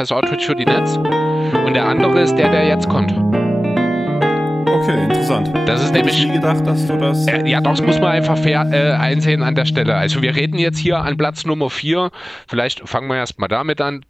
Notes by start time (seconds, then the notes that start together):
0.23 F4
0.67 D#3 A#3 C#4 G#4
1.05 A4
1.09 D#3 A#4
1.53 C3 E3 A#3 E4 A4
1.83 E4
1.97 C3 G4
2.28 E4
2.42 F2 F3 G#3 D#4 G#4
2.86 G2
3.17 G#2
3.33 A#2 F3 G#3 D4
3.64 D4
3.76 B2 F4
4.07 D3
4.21 D#3 A#3 C#4 G#4
4.67 D#3 A#4
4.97 C#4
5.10 D#3 F#4
5.54 D#3 F4
5.85 C#4
5.98 D#3 F#4
6.29 C#4
6.43 D#3
6.89 D#3
7.33 D#3
7.65 C#4
7.78 D#3
7.83 A#3
7.88 D#4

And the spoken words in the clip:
als Aldridge für die Nets. Und der andere ist der, der jetzt kommt. Okay, interessant. Das ist Hätte nämlich ich nie gedacht, dass du das. Äh, ja, doch, das muss man einfach fair äh, einsehen an der Stelle. Also wir reden jetzt hier an Platz Nummer 4. Vielleicht fangen wir erstmal damit an.